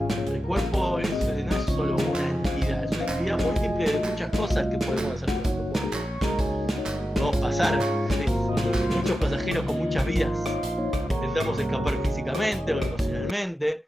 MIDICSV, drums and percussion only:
0, 0, Header, 1, 2, 480
1, 0, Start_track
1, 0, Key_signature, -5, "major"
1, 0, Tempo, 471328
1, 1712, Time_signature, 4, 2, 24, 8
1, 13550, End_track
2, 0, Start_track
2, 0, Title_t, "Drums"
2, 98, Note_on_c, 9, 38, 100
2, 98, Note_on_c, 9, 42, 73
2, 200, Note_off_c, 9, 38, 0
2, 200, Note_off_c, 9, 42, 0
2, 270, Note_on_c, 9, 42, 69
2, 372, Note_off_c, 9, 42, 0
2, 573, Note_on_c, 9, 36, 84
2, 583, Note_on_c, 9, 38, 93
2, 586, Note_on_c, 9, 42, 61
2, 674, Note_off_c, 9, 36, 0
2, 685, Note_off_c, 9, 38, 0
2, 688, Note_off_c, 9, 42, 0
2, 750, Note_on_c, 9, 36, 101
2, 755, Note_on_c, 9, 42, 75
2, 852, Note_off_c, 9, 36, 0
2, 857, Note_off_c, 9, 42, 0
2, 1057, Note_on_c, 9, 42, 72
2, 1058, Note_on_c, 9, 38, 103
2, 1159, Note_off_c, 9, 42, 0
2, 1160, Note_off_c, 9, 38, 0
2, 1233, Note_on_c, 9, 42, 91
2, 1234, Note_on_c, 9, 36, 72
2, 1335, Note_off_c, 9, 42, 0
2, 1336, Note_off_c, 9, 36, 0
2, 1536, Note_on_c, 9, 38, 100
2, 1538, Note_on_c, 9, 36, 77
2, 1542, Note_on_c, 9, 42, 60
2, 1638, Note_off_c, 9, 38, 0
2, 1640, Note_off_c, 9, 36, 0
2, 1644, Note_off_c, 9, 42, 0
2, 1700, Note_on_c, 9, 54, 75
2, 1710, Note_on_c, 9, 36, 107
2, 1711, Note_on_c, 9, 42, 94
2, 1802, Note_off_c, 9, 54, 0
2, 1812, Note_off_c, 9, 36, 0
2, 1813, Note_off_c, 9, 42, 0
2, 2010, Note_on_c, 9, 54, 49
2, 2019, Note_on_c, 9, 38, 97
2, 2019, Note_on_c, 9, 42, 70
2, 2112, Note_off_c, 9, 54, 0
2, 2121, Note_off_c, 9, 38, 0
2, 2121, Note_off_c, 9, 42, 0
2, 2191, Note_on_c, 9, 42, 69
2, 2199, Note_on_c, 9, 39, 91
2, 2199, Note_on_c, 9, 54, 84
2, 2293, Note_off_c, 9, 42, 0
2, 2301, Note_off_c, 9, 39, 0
2, 2301, Note_off_c, 9, 54, 0
2, 2489, Note_on_c, 9, 36, 86
2, 2492, Note_on_c, 9, 54, 52
2, 2496, Note_on_c, 9, 38, 97
2, 2499, Note_on_c, 9, 42, 63
2, 2591, Note_off_c, 9, 36, 0
2, 2594, Note_off_c, 9, 54, 0
2, 2598, Note_off_c, 9, 38, 0
2, 2601, Note_off_c, 9, 42, 0
2, 2661, Note_on_c, 9, 54, 62
2, 2668, Note_on_c, 9, 36, 101
2, 2670, Note_on_c, 9, 42, 77
2, 2763, Note_off_c, 9, 54, 0
2, 2769, Note_off_c, 9, 36, 0
2, 2772, Note_off_c, 9, 42, 0
2, 2972, Note_on_c, 9, 38, 102
2, 2972, Note_on_c, 9, 42, 75
2, 2978, Note_on_c, 9, 54, 43
2, 3074, Note_off_c, 9, 38, 0
2, 3074, Note_off_c, 9, 42, 0
2, 3080, Note_off_c, 9, 54, 0
2, 3142, Note_on_c, 9, 39, 95
2, 3142, Note_on_c, 9, 54, 90
2, 3147, Note_on_c, 9, 42, 94
2, 3244, Note_off_c, 9, 39, 0
2, 3244, Note_off_c, 9, 54, 0
2, 3249, Note_off_c, 9, 42, 0
2, 3449, Note_on_c, 9, 54, 49
2, 3453, Note_on_c, 9, 38, 103
2, 3456, Note_on_c, 9, 36, 78
2, 3460, Note_on_c, 9, 42, 60
2, 3551, Note_off_c, 9, 54, 0
2, 3555, Note_off_c, 9, 38, 0
2, 3558, Note_off_c, 9, 36, 0
2, 3561, Note_off_c, 9, 42, 0
2, 3621, Note_on_c, 9, 54, 79
2, 3627, Note_on_c, 9, 42, 94
2, 3628, Note_on_c, 9, 36, 105
2, 3723, Note_off_c, 9, 54, 0
2, 3729, Note_off_c, 9, 42, 0
2, 3730, Note_off_c, 9, 36, 0
2, 3927, Note_on_c, 9, 54, 50
2, 3933, Note_on_c, 9, 38, 99
2, 3933, Note_on_c, 9, 42, 73
2, 4029, Note_off_c, 9, 54, 0
2, 4035, Note_off_c, 9, 38, 0
2, 4035, Note_off_c, 9, 42, 0
2, 4110, Note_on_c, 9, 42, 74
2, 4117, Note_on_c, 9, 39, 92
2, 4117, Note_on_c, 9, 54, 92
2, 4212, Note_off_c, 9, 42, 0
2, 4219, Note_off_c, 9, 39, 0
2, 4219, Note_off_c, 9, 54, 0
2, 4411, Note_on_c, 9, 36, 87
2, 4419, Note_on_c, 9, 54, 54
2, 4421, Note_on_c, 9, 38, 95
2, 4424, Note_on_c, 9, 42, 66
2, 4513, Note_off_c, 9, 36, 0
2, 4521, Note_off_c, 9, 54, 0
2, 4523, Note_off_c, 9, 38, 0
2, 4526, Note_off_c, 9, 42, 0
2, 4585, Note_on_c, 9, 54, 66
2, 4589, Note_on_c, 9, 36, 100
2, 4595, Note_on_c, 9, 42, 78
2, 4687, Note_off_c, 9, 54, 0
2, 4691, Note_off_c, 9, 36, 0
2, 4697, Note_off_c, 9, 42, 0
2, 4896, Note_on_c, 9, 38, 105
2, 4896, Note_on_c, 9, 42, 77
2, 4900, Note_on_c, 9, 54, 46
2, 4998, Note_off_c, 9, 38, 0
2, 4998, Note_off_c, 9, 42, 0
2, 5002, Note_off_c, 9, 54, 0
2, 5067, Note_on_c, 9, 39, 89
2, 5067, Note_on_c, 9, 42, 90
2, 5067, Note_on_c, 9, 54, 93
2, 5168, Note_off_c, 9, 42, 0
2, 5169, Note_off_c, 9, 39, 0
2, 5169, Note_off_c, 9, 54, 0
2, 5372, Note_on_c, 9, 54, 46
2, 5373, Note_on_c, 9, 38, 103
2, 5376, Note_on_c, 9, 36, 76
2, 5380, Note_on_c, 9, 42, 63
2, 5474, Note_off_c, 9, 54, 0
2, 5475, Note_off_c, 9, 38, 0
2, 5478, Note_off_c, 9, 36, 0
2, 5482, Note_off_c, 9, 42, 0
2, 5542, Note_on_c, 9, 54, 76
2, 5546, Note_on_c, 9, 42, 98
2, 5548, Note_on_c, 9, 36, 109
2, 5644, Note_off_c, 9, 54, 0
2, 5648, Note_off_c, 9, 42, 0
2, 5650, Note_off_c, 9, 36, 0
2, 5848, Note_on_c, 9, 54, 48
2, 5854, Note_on_c, 9, 38, 106
2, 5854, Note_on_c, 9, 42, 71
2, 5950, Note_off_c, 9, 54, 0
2, 5955, Note_off_c, 9, 42, 0
2, 5956, Note_off_c, 9, 38, 0
2, 6027, Note_on_c, 9, 42, 76
2, 6041, Note_on_c, 9, 39, 92
2, 6041, Note_on_c, 9, 54, 87
2, 6129, Note_off_c, 9, 42, 0
2, 6143, Note_off_c, 9, 39, 0
2, 6143, Note_off_c, 9, 54, 0
2, 6328, Note_on_c, 9, 36, 89
2, 6335, Note_on_c, 9, 38, 95
2, 6336, Note_on_c, 9, 54, 50
2, 6338, Note_on_c, 9, 42, 67
2, 6429, Note_off_c, 9, 36, 0
2, 6437, Note_off_c, 9, 38, 0
2, 6437, Note_off_c, 9, 54, 0
2, 6439, Note_off_c, 9, 42, 0
2, 6505, Note_on_c, 9, 36, 100
2, 6508, Note_on_c, 9, 42, 80
2, 6508, Note_on_c, 9, 54, 66
2, 6607, Note_off_c, 9, 36, 0
2, 6610, Note_off_c, 9, 42, 0
2, 6610, Note_off_c, 9, 54, 0
2, 6810, Note_on_c, 9, 42, 76
2, 6811, Note_on_c, 9, 38, 112
2, 6820, Note_on_c, 9, 54, 44
2, 6912, Note_off_c, 9, 42, 0
2, 6913, Note_off_c, 9, 38, 0
2, 6922, Note_off_c, 9, 54, 0
2, 6984, Note_on_c, 9, 42, 97
2, 6988, Note_on_c, 9, 39, 92
2, 6988, Note_on_c, 9, 54, 95
2, 7086, Note_off_c, 9, 42, 0
2, 7090, Note_off_c, 9, 39, 0
2, 7090, Note_off_c, 9, 54, 0
2, 7291, Note_on_c, 9, 38, 106
2, 7293, Note_on_c, 9, 54, 52
2, 7294, Note_on_c, 9, 36, 81
2, 7297, Note_on_c, 9, 42, 58
2, 7392, Note_off_c, 9, 38, 0
2, 7395, Note_off_c, 9, 54, 0
2, 7396, Note_off_c, 9, 36, 0
2, 7399, Note_off_c, 9, 42, 0
2, 7464, Note_on_c, 9, 54, 71
2, 7466, Note_on_c, 9, 36, 116
2, 7467, Note_on_c, 9, 42, 97
2, 7566, Note_off_c, 9, 54, 0
2, 7568, Note_off_c, 9, 36, 0
2, 7569, Note_off_c, 9, 42, 0
2, 7771, Note_on_c, 9, 38, 104
2, 7771, Note_on_c, 9, 42, 74
2, 7771, Note_on_c, 9, 54, 50
2, 7873, Note_off_c, 9, 38, 0
2, 7873, Note_off_c, 9, 42, 0
2, 7873, Note_off_c, 9, 54, 0
2, 7945, Note_on_c, 9, 42, 75
2, 7960, Note_on_c, 9, 39, 92
2, 7960, Note_on_c, 9, 54, 84
2, 8047, Note_off_c, 9, 42, 0
2, 8061, Note_off_c, 9, 39, 0
2, 8061, Note_off_c, 9, 54, 0
2, 8247, Note_on_c, 9, 36, 82
2, 8254, Note_on_c, 9, 54, 52
2, 8256, Note_on_c, 9, 38, 92
2, 8259, Note_on_c, 9, 42, 70
2, 8349, Note_off_c, 9, 36, 0
2, 8356, Note_off_c, 9, 54, 0
2, 8358, Note_off_c, 9, 38, 0
2, 8361, Note_off_c, 9, 42, 0
2, 8422, Note_on_c, 9, 54, 66
2, 8425, Note_on_c, 9, 36, 102
2, 8430, Note_on_c, 9, 42, 83
2, 8524, Note_off_c, 9, 54, 0
2, 8526, Note_off_c, 9, 36, 0
2, 8531, Note_off_c, 9, 42, 0
2, 8728, Note_on_c, 9, 38, 107
2, 8728, Note_on_c, 9, 42, 76
2, 8735, Note_on_c, 9, 54, 43
2, 8830, Note_off_c, 9, 38, 0
2, 8830, Note_off_c, 9, 42, 0
2, 8837, Note_off_c, 9, 54, 0
2, 8902, Note_on_c, 9, 39, 94
2, 8902, Note_on_c, 9, 54, 96
2, 8906, Note_on_c, 9, 38, 57
2, 8907, Note_on_c, 9, 36, 78
2, 9004, Note_off_c, 9, 39, 0
2, 9004, Note_off_c, 9, 54, 0
2, 9008, Note_off_c, 9, 38, 0
2, 9009, Note_off_c, 9, 36, 0
2, 9065, Note_on_c, 9, 38, 66
2, 9167, Note_off_c, 9, 38, 0
2, 9204, Note_on_c, 9, 54, 48
2, 9223, Note_on_c, 9, 38, 98
2, 9306, Note_off_c, 9, 54, 0
2, 9325, Note_off_c, 9, 38, 0
2, 9383, Note_on_c, 9, 49, 72
2, 9385, Note_on_c, 9, 36, 99
2, 9485, Note_off_c, 9, 49, 0
2, 9487, Note_off_c, 9, 36, 0
2, 9688, Note_on_c, 9, 37, 88
2, 9688, Note_on_c, 9, 42, 60
2, 9790, Note_off_c, 9, 37, 0
2, 9790, Note_off_c, 9, 42, 0
2, 9861, Note_on_c, 9, 42, 64
2, 9963, Note_off_c, 9, 42, 0
2, 10166, Note_on_c, 9, 36, 75
2, 10173, Note_on_c, 9, 37, 81
2, 10176, Note_on_c, 9, 42, 62
2, 10268, Note_off_c, 9, 36, 0
2, 10275, Note_off_c, 9, 37, 0
2, 10278, Note_off_c, 9, 42, 0
2, 10344, Note_on_c, 9, 36, 89
2, 10346, Note_on_c, 9, 42, 70
2, 10446, Note_off_c, 9, 36, 0
2, 10448, Note_off_c, 9, 42, 0
2, 10650, Note_on_c, 9, 37, 96
2, 10650, Note_on_c, 9, 42, 64
2, 10752, Note_off_c, 9, 37, 0
2, 10752, Note_off_c, 9, 42, 0
2, 10826, Note_on_c, 9, 42, 89
2, 10928, Note_off_c, 9, 42, 0
2, 11132, Note_on_c, 9, 37, 89
2, 11134, Note_on_c, 9, 36, 68
2, 11139, Note_on_c, 9, 42, 55
2, 11234, Note_off_c, 9, 37, 0
2, 11236, Note_off_c, 9, 36, 0
2, 11241, Note_off_c, 9, 42, 0
2, 11307, Note_on_c, 9, 36, 94
2, 11307, Note_on_c, 9, 42, 86
2, 11408, Note_off_c, 9, 36, 0
2, 11409, Note_off_c, 9, 42, 0
2, 11613, Note_on_c, 9, 42, 65
2, 11614, Note_on_c, 9, 37, 85
2, 11715, Note_off_c, 9, 37, 0
2, 11715, Note_off_c, 9, 42, 0
2, 11789, Note_on_c, 9, 42, 63
2, 11891, Note_off_c, 9, 42, 0
2, 12089, Note_on_c, 9, 36, 73
2, 12099, Note_on_c, 9, 37, 92
2, 12102, Note_on_c, 9, 42, 59
2, 12191, Note_off_c, 9, 36, 0
2, 12201, Note_off_c, 9, 37, 0
2, 12204, Note_off_c, 9, 42, 0
2, 12267, Note_on_c, 9, 36, 88
2, 12271, Note_on_c, 9, 42, 70
2, 12369, Note_off_c, 9, 36, 0
2, 12372, Note_off_c, 9, 42, 0
2, 12573, Note_on_c, 9, 37, 92
2, 12573, Note_on_c, 9, 42, 63
2, 12674, Note_off_c, 9, 42, 0
2, 12675, Note_off_c, 9, 37, 0
2, 12748, Note_on_c, 9, 42, 84
2, 12850, Note_off_c, 9, 42, 0
2, 13052, Note_on_c, 9, 37, 92
2, 13056, Note_on_c, 9, 36, 68
2, 13059, Note_on_c, 9, 42, 56
2, 13154, Note_off_c, 9, 37, 0
2, 13158, Note_off_c, 9, 36, 0
2, 13161, Note_off_c, 9, 42, 0
2, 13229, Note_on_c, 9, 36, 101
2, 13229, Note_on_c, 9, 42, 83
2, 13331, Note_off_c, 9, 36, 0
2, 13331, Note_off_c, 9, 42, 0
2, 13550, End_track
0, 0, End_of_file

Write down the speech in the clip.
El cuerpo no es solo una entidad, es una entidad múltiple de muchas cosas que podemos hacer con nuestro cuerpo podemos pasar, son muchos pasajeros con muchas vidas. Intentamos escapar físicamente o emocionalmente,